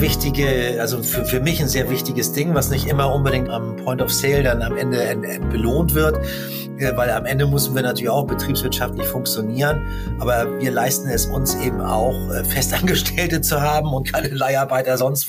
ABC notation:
X:1
M:4/4
L:1/16
Q:"Swing 16ths" 1/4=84
K:F#
V:1 name="Upright piano"
z2 c4 d6- d z3 | z2 c4 A4 G6 | z2 c4 d6- d z3 | z2 c4 A4 G6 |
F12 z4 |]
V:2 name="Tine electric piano"
[=E,B,DFG]6 z4 [E,B,DFG]4 z2 | [F,CEGA]6 z4 [F,CEGA]4 [C,G,B,DEA]2- | [C,G,B,DEA]4 z6 [C,G,B,DEG]4 [F,CDGA]2- | [F,CDGA]4 z6 [F,CDGc]4 z2 |
[F,CDGA]16 |]
V:3 name="Upright bass" clef=bass
=E,,,3 z3 G,,,2 E,,,2 z4 E,,,2 | F,,,3 z3 A,,,2 F,,,2 z4 C,,2- | C,,3 z3 A,,,2 C,,2 z4 F,,,2- | F,,,3 z3 F,,,2 A,,,2 z4 E,,,2 |
F,,,16 |]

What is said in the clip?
wichtige, also für, für mich ein sehr wichtiges Ding, was nicht immer unbedingt am Point of Sale dann am Ende belohnt wird, äh, weil am Ende müssen wir natürlich auch betriebswirtschaftlich funktionieren, aber wir leisten es uns eben auch, äh, Festangestellte zu haben und keine Leiharbeiter sonst